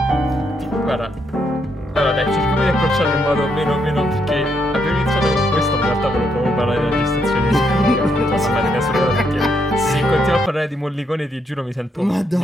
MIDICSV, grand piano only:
0, 0, Header, 1, 2, 480
1, 0, Start_track
1, 0, Key_signature, -2, "minor"
1, 0, Tempo, 310238
1, 1097, Time_signature, 4, 2, 24, 8
1, 16182, End_track
2, 0, Start_track
2, 0, Title_t, "Grand piano"
2, 0, Program_c, 0, 0
2, 138, Note_on_c, 0, 51, 61
2, 142, Note_on_c, 0, 60, 51
2, 146, Note_on_c, 0, 78, 85
2, 159, Note_on_c, 0, 62, 58
2, 1039, Note_off_c, 0, 78, 0
2, 1049, Note_off_c, 0, 51, 0
2, 1051, Note_off_c, 0, 60, 0
2, 1060, Note_off_c, 0, 62, 0
2, 1103, Note_on_c, 0, 55, 56
2, 1111, Note_on_c, 0, 57, 55
2, 1116, Note_on_c, 0, 58, 68
2, 1419, Note_off_c, 0, 55, 0
2, 1423, Note_off_c, 0, 57, 0
2, 1426, Note_off_c, 0, 58, 0
2, 2060, Note_on_c, 0, 54, 59
2, 2072, Note_on_c, 0, 57, 51
2, 2082, Note_on_c, 0, 60, 61
2, 2377, Note_off_c, 0, 54, 0
2, 2383, Note_off_c, 0, 57, 0
2, 2389, Note_off_c, 0, 60, 0
2, 3028, Note_on_c, 0, 50, 87
2, 3029, Note_on_c, 0, 62, 82
2, 3034, Note_on_c, 0, 74, 84
2, 3417, Note_off_c, 0, 50, 0
2, 3417, Note_off_c, 0, 62, 0
2, 3420, Note_off_c, 0, 74, 0
2, 3498, Note_on_c, 0, 55, 73
2, 3504, Note_on_c, 0, 67, 77
2, 3508, Note_on_c, 0, 69, 77
2, 3890, Note_off_c, 0, 55, 0
2, 3894, Note_off_c, 0, 67, 0
2, 3896, Note_off_c, 0, 69, 0
2, 3983, Note_on_c, 0, 55, 70
2, 3988, Note_on_c, 0, 67, 76
2, 3995, Note_on_c, 0, 72, 72
2, 4177, Note_off_c, 0, 55, 0
2, 4180, Note_off_c, 0, 67, 0
2, 4183, Note_off_c, 0, 72, 0
2, 4230, Note_on_c, 0, 55, 83
2, 4234, Note_on_c, 0, 67, 88
2, 4235, Note_on_c, 0, 72, 84
2, 4617, Note_off_c, 0, 55, 0
2, 4620, Note_off_c, 0, 67, 0
2, 4620, Note_off_c, 0, 72, 0
2, 4694, Note_on_c, 0, 50, 88
2, 4704, Note_on_c, 0, 62, 86
2, 4706, Note_on_c, 0, 74, 83
2, 5088, Note_off_c, 0, 50, 0
2, 5094, Note_off_c, 0, 62, 0
2, 5095, Note_off_c, 0, 74, 0
2, 5183, Note_on_c, 0, 55, 84
2, 5188, Note_on_c, 0, 67, 78
2, 5193, Note_on_c, 0, 69, 74
2, 5573, Note_off_c, 0, 55, 0
2, 5576, Note_off_c, 0, 67, 0
2, 5579, Note_off_c, 0, 69, 0
2, 5653, Note_on_c, 0, 54, 77
2, 5661, Note_on_c, 0, 66, 72
2, 5664, Note_on_c, 0, 69, 79
2, 6047, Note_off_c, 0, 54, 0
2, 6052, Note_off_c, 0, 66, 0
2, 6054, Note_off_c, 0, 69, 0
2, 6140, Note_on_c, 0, 54, 81
2, 6143, Note_on_c, 0, 66, 80
2, 6146, Note_on_c, 0, 69, 83
2, 6531, Note_off_c, 0, 54, 0
2, 6533, Note_off_c, 0, 66, 0
2, 6535, Note_off_c, 0, 69, 0
2, 6619, Note_on_c, 0, 50, 86
2, 6625, Note_on_c, 0, 62, 86
2, 6629, Note_on_c, 0, 74, 89
2, 6814, Note_off_c, 0, 50, 0
2, 6818, Note_off_c, 0, 62, 0
2, 6820, Note_off_c, 0, 74, 0
2, 6857, Note_on_c, 0, 50, 83
2, 6859, Note_on_c, 0, 62, 89
2, 6865, Note_on_c, 0, 74, 88
2, 7250, Note_off_c, 0, 50, 0
2, 7251, Note_off_c, 0, 62, 0
2, 7254, Note_off_c, 0, 74, 0
2, 7335, Note_on_c, 0, 55, 78
2, 7340, Note_on_c, 0, 67, 81
2, 7342, Note_on_c, 0, 70, 81
2, 7729, Note_off_c, 0, 55, 0
2, 7732, Note_off_c, 0, 67, 0
2, 7733, Note_off_c, 0, 70, 0
2, 7825, Note_on_c, 0, 55, 75
2, 7826, Note_on_c, 0, 67, 76
2, 7831, Note_on_c, 0, 72, 72
2, 8018, Note_off_c, 0, 55, 0
2, 8018, Note_off_c, 0, 67, 0
2, 8021, Note_off_c, 0, 72, 0
2, 8068, Note_on_c, 0, 55, 90
2, 8070, Note_on_c, 0, 67, 78
2, 8073, Note_on_c, 0, 72, 83
2, 8456, Note_off_c, 0, 55, 0
2, 8458, Note_off_c, 0, 67, 0
2, 8459, Note_off_c, 0, 72, 0
2, 8543, Note_on_c, 0, 50, 87
2, 8550, Note_on_c, 0, 62, 89
2, 8551, Note_on_c, 0, 74, 89
2, 8934, Note_off_c, 0, 50, 0
2, 8938, Note_off_c, 0, 62, 0
2, 8938, Note_off_c, 0, 74, 0
2, 9022, Note_on_c, 0, 55, 83
2, 9026, Note_on_c, 0, 67, 84
2, 9031, Note_on_c, 0, 69, 78
2, 9413, Note_off_c, 0, 55, 0
2, 9415, Note_off_c, 0, 67, 0
2, 9418, Note_off_c, 0, 69, 0
2, 9496, Note_on_c, 0, 54, 77
2, 9497, Note_on_c, 0, 66, 76
2, 9506, Note_on_c, 0, 69, 74
2, 9889, Note_off_c, 0, 54, 0
2, 9890, Note_off_c, 0, 66, 0
2, 9896, Note_off_c, 0, 69, 0
2, 9979, Note_on_c, 0, 54, 82
2, 9984, Note_on_c, 0, 66, 76
2, 9985, Note_on_c, 0, 69, 81
2, 10371, Note_off_c, 0, 54, 0
2, 10374, Note_off_c, 0, 66, 0
2, 10375, Note_off_c, 0, 69, 0
2, 10457, Note_on_c, 0, 50, 84
2, 10463, Note_on_c, 0, 62, 86
2, 10469, Note_on_c, 0, 74, 82
2, 10654, Note_off_c, 0, 50, 0
2, 10657, Note_off_c, 0, 62, 0
2, 10660, Note_off_c, 0, 74, 0
2, 10697, Note_on_c, 0, 50, 85
2, 10699, Note_on_c, 0, 62, 86
2, 10710, Note_on_c, 0, 74, 87
2, 11090, Note_off_c, 0, 50, 0
2, 11091, Note_off_c, 0, 62, 0
2, 11098, Note_off_c, 0, 74, 0
2, 11184, Note_on_c, 0, 55, 80
2, 11185, Note_on_c, 0, 67, 77
2, 11190, Note_on_c, 0, 70, 76
2, 11574, Note_off_c, 0, 55, 0
2, 11575, Note_off_c, 0, 67, 0
2, 11578, Note_off_c, 0, 70, 0
2, 11669, Note_on_c, 0, 55, 74
2, 11671, Note_on_c, 0, 67, 76
2, 11675, Note_on_c, 0, 72, 73
2, 11861, Note_off_c, 0, 55, 0
2, 11861, Note_off_c, 0, 67, 0
2, 11864, Note_off_c, 0, 72, 0
2, 11904, Note_on_c, 0, 55, 76
2, 11912, Note_on_c, 0, 67, 80
2, 11912, Note_on_c, 0, 72, 82
2, 12295, Note_off_c, 0, 55, 0
2, 12299, Note_off_c, 0, 67, 0
2, 12299, Note_off_c, 0, 72, 0
2, 12379, Note_on_c, 0, 50, 88
2, 12381, Note_on_c, 0, 62, 82
2, 12388, Note_on_c, 0, 74, 81
2, 12771, Note_off_c, 0, 50, 0
2, 12773, Note_off_c, 0, 62, 0
2, 12777, Note_off_c, 0, 74, 0
2, 12864, Note_on_c, 0, 55, 84
2, 12871, Note_on_c, 0, 67, 79
2, 12873, Note_on_c, 0, 69, 79
2, 13254, Note_off_c, 0, 55, 0
2, 13259, Note_off_c, 0, 67, 0
2, 13260, Note_off_c, 0, 69, 0
2, 13347, Note_on_c, 0, 54, 76
2, 13351, Note_on_c, 0, 66, 82
2, 13353, Note_on_c, 0, 69, 77
2, 13736, Note_off_c, 0, 54, 0
2, 13739, Note_off_c, 0, 66, 0
2, 13740, Note_off_c, 0, 69, 0
2, 13829, Note_on_c, 0, 54, 88
2, 13830, Note_on_c, 0, 66, 78
2, 13836, Note_on_c, 0, 69, 88
2, 14217, Note_off_c, 0, 54, 0
2, 14218, Note_off_c, 0, 66, 0
2, 14222, Note_off_c, 0, 69, 0
2, 14307, Note_on_c, 0, 50, 82
2, 14311, Note_on_c, 0, 62, 86
2, 14315, Note_on_c, 0, 74, 80
2, 14499, Note_off_c, 0, 50, 0
2, 14502, Note_off_c, 0, 62, 0
2, 14504, Note_off_c, 0, 74, 0
2, 14541, Note_on_c, 0, 50, 92
2, 14548, Note_on_c, 0, 62, 91
2, 14556, Note_on_c, 0, 74, 84
2, 14933, Note_off_c, 0, 50, 0
2, 14937, Note_off_c, 0, 62, 0
2, 14942, Note_off_c, 0, 74, 0
2, 15018, Note_on_c, 0, 55, 80
2, 15021, Note_on_c, 0, 67, 84
2, 15031, Note_on_c, 0, 69, 84
2, 15411, Note_off_c, 0, 55, 0
2, 15413, Note_off_c, 0, 67, 0
2, 15419, Note_off_c, 0, 69, 0
2, 15511, Note_on_c, 0, 55, 79
2, 15513, Note_on_c, 0, 67, 72
2, 15516, Note_on_c, 0, 72, 70
2, 15702, Note_off_c, 0, 55, 0
2, 15703, Note_off_c, 0, 67, 0
2, 15705, Note_off_c, 0, 72, 0
2, 15752, Note_on_c, 0, 55, 91
2, 15752, Note_on_c, 0, 67, 86
2, 15757, Note_on_c, 0, 72, 82
2, 16140, Note_off_c, 0, 55, 0
2, 16140, Note_off_c, 0, 67, 0
2, 16143, Note_off_c, 0, 72, 0
2, 16182, End_track
0, 0, End_of_file